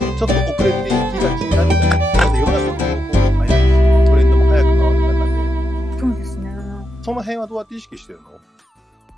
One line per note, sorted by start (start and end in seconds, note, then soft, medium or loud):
0.00 0.40 C2 medium
0.00 0.29 C5 medium
0.28 0.38 C3 medium
0.28 0.39 G3 medium
0.28 0.39 B3 medium
0.28 0.39 E4 medium
0.28 0.39 G4 medium
0.28 0.60 D5 medium
0.59 1.33 G1 medium
0.59 0.78 C3 medium
0.59 0.79 G3 medium
0.59 0.79 B3 medium
0.59 0.79 E4 medium
0.59 0.79 G4 medium
0.59 1.18 C5 medium
0.90 1.00 C3 medium
0.90 1.01 G3 medium
0.90 1.01 B3 medium
0.90 1.01 E4 medium
0.90 1.01 G4 medium
0.90 1.13 A4 medium
1.13 1.20 G4 medium
1.19 1.31 C3 medium
1.19 1.32 G3 medium
1.19 1.32 B3 medium
1.19 1.51 E4 medium
1.19 1.32 E4 medium
1.19 1.32 G4 medium
1.41 1.51 B4 medium
1.51 2.01 E2 medium
1.51 1.71 E3 medium
1.51 1.72 G3 medium
1.51 1.72 D4 medium
1.51 1.72 E4 medium
1.51 1.72 B4 medium
1.51 1.70 D5 loud
1.70 3.10 G5 loud
1.82 1.93 E3 medium
1.82 1.94 G3 medium
1.82 1.94 D4 medium
1.82 1.94 E4 medium
1.82 1.94 B4 medium
2.00 2.16 D5 loud
2.13 2.40 A1 medium
2.13 2.25 E3 medium
2.13 2.26 G3 medium
2.13 2.26 C#4 medium
2.13 2.25 E4 medium
2.13 2.26 A4 loud
2.13 2.33 B4 medium
2.34 2.49 A4 medium
2.46 3.00 D2 medium
2.46 2.67 D3 medium
2.46 2.67 F3 medium
2.46 2.68 C4 medium
2.46 2.68 D4 medium
2.46 2.68 G4 medium
2.46 2.68 A4 medium
2.67 2.79 F4 medium
2.79 2.91 D3 medium
2.79 2.91 F3 medium
2.79 2.91 C4 medium
2.79 2.92 D4 medium
2.79 3.46 E4 medium
2.79 2.92 A4 medium
3.13 3.42 G1 medium
3.13 3.26 C3 medium
3.13 3.26 F3 medium
3.13 3.26 C4 medium
3.13 3.26 D4 medium
3.13 3.26 G4 medium
3.48 7.14 C2 medium
3.48 7.17 C3 medium
3.48 7.18 G3 medium
3.48 7.18 B3 medium
3.48 6.44 E4 medium
3.48 7.19 E4 medium
3.48 7.19 G4 medium
3.48 7.15 E5 medium